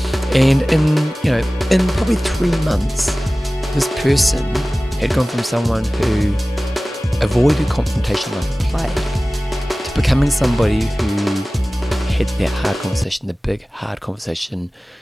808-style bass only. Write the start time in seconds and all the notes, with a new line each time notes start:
Already playing: B1
0.13 B1
1.24 B1
1.60 B1
1.97 B1
2.34 F#1
2.53 A1
2.71 F#1
3.08 F#1
4.19 F#1
4.55 F#1
4.92 F#1
5.10 C#2
5.66 B1
6.02 B1
7.13 B1
7.50 B1
7.86 B1
8.42 F#1
8.60 F#1
8.97 F#1
10.07 F#1
10.44 F#1
10.81 F#1
10.99 C#2
11.55 B1
11.91 B1